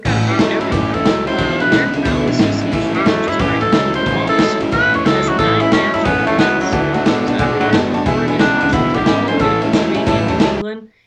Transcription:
0.05 A1 A2 E3 A3 C#4 E4, kick, crash
0.27 A2 E3 G3 A3 C#4 E4, ride
0.39 E2 A2 E3 F#3 A3 C#4 E4, snare, ride
0.60 F#2 A2 F#3 A3 C#4 E4, ride
0.72 F#2 A2 E3 A3 C#4 E4 G4, kick, ride
0.93 E2 A2 E3 A3 C#4 E4 A4, ride
1.04 C#2 A2 E3 F#3 A3 C#4 E4, snare, ride
1.26 A2 F#3 A3 C#4 E4 C5, ride
1.38 E1 E2 B2 E3 G#3 D4 E4, kick, ride
1.60 E2 B2 E3 G#3 D4 E4 B4, ride
1.72 B1 E2 C#3 E3 G#3 D4 E4, snare, ride
1.92 C#2 E2 C#3 E3 G#3 D4 E4, ride
2.05 D2 E2 B2 E3 G#3 D4 E4, kick, ride
2.26 B1 E2 B2 E3 G#3 D4 E4, ride
2.38 G#1 E2 C#3 E3 G#3 D4 E4, snare, ride
2.59 E2 C#3 E3 G#3 D4 E4, ride
2.72 A1 A2 E3 A3 C#4 E4, kick, ride
2.93 A2 E3 G3 A3 C#4 E4, ride
3.05 E2 A2 E3 F#3 A3 C#4 E4, snare, ride
3.27 F#2 A2 F#3 A3 C#4 E4, ride
3.39 F#2 A2 E3 A3 C#4 E4 G4, kick, ride
3.61 E2 A2 E3 A3 C#4 E4 A4, ride
3.72 C#2 A2 E3 F#3 A3 C#4 E4, snare, ride
3.94 A2 F#3 A3 C#4 E4 C5, ride
4.06 A1 A2 E3 A3 C#4 E4, kick, ride
4.27 A2 E3 A3 C#4 E4 A4, ride
4.38 E2 A2 E3 F#3 A3 C#4 E4, snare, ride
4.60 F#2 A2 F#3 A3 C#4 E4, ride
4.71 F#2 A2 E3 A3 C#4 E4 B4, kick, ride
4.92 E2 A2 E3 A3 C#4 E4 C#5, ride
5.05 C#2 A2 E3 F#3 A3 C#4 E4 A4, snare, ride
5.27 A2 F#3 A3 C#4 E4 F#4, ride
5.38 A1 A2 E3 A3 C#4 E4 A4 C#5 E5 A5, kick, ride
5.60 A2 E3 A3 C#4 E4 C#5 E5 G#5, ride
5.71 E2 A2 E3 F#3 A3 C#4 E4 C#5 E5 A5, snare, ride
5.93 F#2 A2 F#3 A3 C#4 E4 C#5 E5 A5, ride
6.05 F#2 A2 E3 A3 B3 C#4 E4 C#5 E5 G#5, kick, ride
6.26 E2 A2 E3 A3 C#4 E4 C#5 E5 A5, ride
6.38 C#2 A2 E3 F#3 A3 B3 C#4 E4 C#5 E5 A5, snare, ride
6.60 A2 F#3 A3 C#4 E4 C#5 E5 B5, ride
6.71 D2 D3 E3 A3 D4 F#4 D5 F#5 A5, kick, ride
6.93 D3 F#3 A3 D4 F#4 D5 F#5 A5, ride
7.04 A2 D3 A3 B3 D4 F#4 D5 F#5 A5, snare, ride
7.26 B2 D3 A3 B3 D4 F#4 D5 F#5 A5, ride
7.38 B2 D3 A3 D4 F#4 D5 F#5 G#5, kick, ride
7.60 A2 D3 F#3 A3 D4 F#4 D5 F#5 B5, ride
7.72 F#2 D3 A3 B3 D4 F#4 D5 F#5 A5, snare, ride
7.93 D3 A3 B3 D4 F#4 D5 F#5 A5, ride
8.06 E1 E2 B2 E3 G#3 D4 E4 B4 E5 G#5, kick, ride
8.27 E2 B2 E3 G#3 D4 E4 B4 E5 G#5, ride
8.39 B1 E2 C#3 E3 G#3 D4 E4 B4 E5 G#5, snare, ride
8.60 C#2 E2 C#3 E3 G#3 D4 E4 B4 E5 F#5, ride
8.72 D2 E2 B2 E3 G#3 D4 E4 B4 E5 F#5, kick, ride
8.94 B1 E2 B2 E3 G#3 D4 E4 G4 B4 E5 F#5, ride
9.06 G#1 E2 C#3 E3 G#3 D4 E4 B4 E5 G#5, snare, ride
9.27 E2 C#3 E3 G#3 D4 E4 B4 C5 E5 G#5, ride
9.39 A1 A2 E3 A3 C#4 E4 A4 C#5 E5 A5, kick, ride
9.61 A2 E3 A3 C#4 E4 C#5 E5 A5, ride
9.72 E2 A2 E3 F#3 A3 C#4 E4 C#5 E5 A5, snare, ride
9.94 F#2 A2 F#3 A3 C#4 E4 C#5 E5 G#5, ride
10.06 F#2 A2 E3 A3 C#4 E4 C#5 E5 A5, kick, ride
10.27 E2 A2 E3 A3 C#4 E4 C#5 E5 A5, ride
10.38 C#2 A2 E3 F#3 A3 C#4 E4 C#5 E5 A5, snare, ride

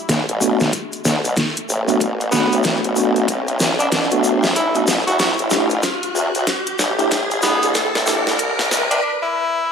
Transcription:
Already playing: riser
0.09 B1, kick, snare, closed hi-hat, shaker
0.28 A1, closed hi-hat, shaker
0.41 A3 B3 D4 F#4, shaker
0.60 snare, closed hi-hat, shaker
0.73 kick, closed hi-hat, shaker
0.92 closed hi-hat, shaker
1.05 D2, snare, shaker
1.24 B1, closed hi-hat, shaker
1.36 kick, snare, closed hi-hat, shaker
1.56 closed hi-hat, shaker
1.69 A1, shaker
1.88 A3 B3 D4 F#4, closed hi-hat, shaker
2.00 A1, kick, closed hi-hat, shaker
2.20 closed hi-hat, shaker
2.32 A3 B3 D4 F#4, snare, shaker
2.52 B1, closed hi-hat, shaker
2.63 B1, kick, snare, closed hi-hat, shaker
2.84 A1, closed hi-hat, shaker
2.96 A3 B3 D4 F#4, shaker
3.16 closed hi-hat, shaker
3.28 B1, kick, closed hi-hat, shaker
3.47 closed hi-hat, shaker
3.60 snare, shaker
3.79 D4, closed hi-hat, shaker
3.91 B1 D4, kick, snare, closed hi-hat, shaker
4.11 A3 B3 D4 F#4, closed hi-hat, shaker
4.24 shaker
4.43 snare, closed hi-hat, shaker
4.55 A1 E4, kick, closed hi-hat, shaker
4.75 A3 B3 D4 F#4, closed hi-hat, shaker
4.87 snare, shaker
5.07 E2 F#4, closed hi-hat, shaker
5.19 C2 F#4, kick, snare, closed hi-hat, shaker
5.38 A1, closed hi-hat, shaker
5.50 A3 D4 E4 G4, snare, shaker
5.70 closed hi-hat, shaker
5.82 kick, snare, closed hi-hat, shaker
6.03 closed hi-hat, shaker
6.15 E2, shaker
6.35 C2, closed hi-hat, shaker
6.47 kick, snare, closed hi-hat, shaker
6.66 closed hi-hat, shaker
6.79 A1, snare, shaker
6.99 A3 D4 E4 G4, closed hi-hat, shaker
7.11 A1, kick, snare, closed hi-hat, shaker
7.31 closed hi-hat, shaker
7.42 A3 B3 D4 E4 G4, snare, shaker
7.63 C2, closed hi-hat, shaker
7.74 C2, kick, snare, closed hi-hat, shaker
7.95 A1, snare, closed hi-hat, shaker
8.06 A3 D4 E4 G4, snare, shaker
8.27 snare, closed hi-hat, shaker
8.39 C2, kick, closed hi-hat, shaker
8.59 snare, closed hi-hat, shaker
8.71 snare, shaker
8.91 D4, closed hi-hat, shaker
9.03 D4
9.22 E4

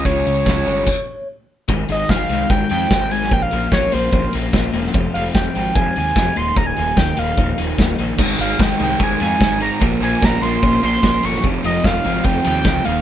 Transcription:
Already playing: C#3 G#3 C#4 F4 G#4
0.05 C#2 C#5, kick, closed hi-hat
0.26 C#2, closed hi-hat
0.46 C#2 C#3 G#3 C#4 F4 G#4, kick, snare, closed hi-hat
0.66 G1, closed hi-hat
0.86 kick, crash
1.67 G#1 G#2 D#3 G#3 D#4 C5 G5, kick
1.89 G#1 G#2 D#3 G#3 D#5, open hi-hat
2.09 G#1 G#2 D#3 G#3 F5, kick, snare
2.29 C2 G#2 D#3 G#3, open hi-hat
2.50 G#1 G#2 D#3 G#3 G5, kick
2.69 F2 G#2 D#3 G#3 G5, open hi-hat
2.90 G#1 G#2 D#3 G#3, kick, snare
3.11 G#2 D#3 G#3 G#5, open hi-hat
3.23 snare
3.31 A#1 A#2 F3 A#3 C#4 F5 G5, kick
3.42 F5
3.51 A#1 A#2 F3 A#3, open hi-hat
3.71 A#1 A#2 F3 A#3 C#5, kick, snare
3.91 A#1 A#2 F3 A#3 C5, open hi-hat
4.12 A#1 A#2 F3 A#3, kick
4.32 A#1 A#2 F3 A#3, open hi-hat
4.52 A#1 A#2 F3 A#3, kick, snare
4.72 E1 A#2 F3 A#3, open hi-hat
4.86 snare
4.93 F1 F2 C3 F3 G#3 D#4, kick
5.13 F1 F2 C3 F3 F5, open hi-hat
5.33 F1 F2 C3 F3 G5, kick, snare
5.54 G#1 F2 C3 F3, open hi-hat
5.75 F1 F2 C3 F3 G#5, kick
5.96 D#2 F2 C3 F3 G#5, open hi-hat
6.15 F1 F2 C3 F3, kick, snare
6.36 D#1 D#2 A#2 D#3 F3 A#4 F5 C6, open hi-hat
6.55 D#1 D#2 A#2 D#3 A#5, kick
6.66 G#5
6.76 D#1 D#2 A#2 D#3, open hi-hat
6.95 D#1 D#2 A#2 D#3 G5, kick, snare
7.16 D#1 D#2 A#2 D#3 F5, open hi-hat
7.37 D#1 D#2 A#2 D#3, kick
7.57 D#1 D#2 A#2 D#3, open hi-hat
7.78 D#1 D#2 A#2 D#3, kick, snare
7.98 A#1 D#2 A#2 D#3, open hi-hat
8.18 G#1 G#2 D#3 G#3 C5 G#5, kick, crash
8.39 G#1 G#2 D#3 G#3 F5, open hi-hat
8.58 G#1 G#2 D#3 G#3 G5, kick, snare
8.79 C2 G#2 D#3 G#3, open hi-hat
8.84 G5
8.99 G#1 G#2 D#3 G#3, kick
9.03 G#5
9.19 F2 G#2 D#3 G#3 G#5, open hi-hat
9.40 G#1 G#2 D#3 G#3, kick, snare
9.60 G#2 D#3 G#3 A#5, open hi-hat
9.80 A#1 A#2 F3 A#3 C#4 F5, kick
10.00 A#1 A#2 F3 A#3 G#5, open hi-hat
10.21 A#1 A#2 F3 A#3 A#5, kick, snare
10.42 A#1 A#2 F3 A#3 C6, open hi-hat
10.63 A#1 A#2 F3 A#3, kick
10.82 A#1 A#2 F3 A#3 C6, open hi-hat
11.03 A#1 A#2 F3 A#3, kick, snare
11.23 G1 A#2 F3 A#3 C#6, open hi-hat
11.35 snare
11.43 F1 F2 C3 F3 G#3 D#4 F5, kick
11.63 F1 F2 C3 F3 D#5, open hi-hat
11.83 F1 F2 C3 F3 F5, kick, snare
12.04 G#1 F2 C3 F3, open hi-hat
12.23 F1 F2 C3 F3 G5, kick
12.43 D#2 F2 C3 F3 G5, open hi-hat
12.62 C#2 F2 C3 F3, kick, snare
12.83 D#1 D#2 A#2 D#3 F3 A#4 F5, open hi-hat

